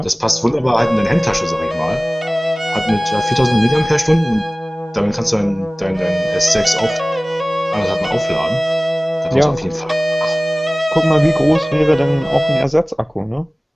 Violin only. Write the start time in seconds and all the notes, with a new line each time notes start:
0.78 C#5
1.71 D#5
2.21 F#5
2.27 E5
2.58 F#5
2.88 G#5
5.97 D#5
6.47 E5
6.64 F#5
6.78 E5
6.83 E5 F#5
6.89 D#5
6.99 C#5
7.12 B4
7.25 B4
7.40 C#5
7.73 D#5
8.04 F#5
8.12 E5
9.89 D#5
10.67 E5
11.04 E5
11.15 D#5
11.55 C#5
11.62 D#5
11.71 C#5
11.93 B4
12.22 E5